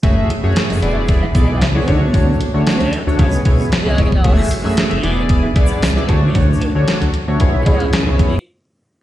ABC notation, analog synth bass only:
X:1
M:4/4
L:1/16
Q:1/4=114
K:F#m
V:1 name="Analog synth bass" clef=bass
F,,,2 z F,, z F,,, E,,,4 B,,,2 C,,2 D,,2 | D,,2 z D, z D,, z D,, C,,2 B,,,2 z C,, E,,, ^E,,, | F,,,2 z F,, z F,,, E,,,4 B,,,2 C,,2 D,,2 | D,,2 z D, z D,, z D,, C,, B,,, C,, C,, C, C,, z ^E,,, |]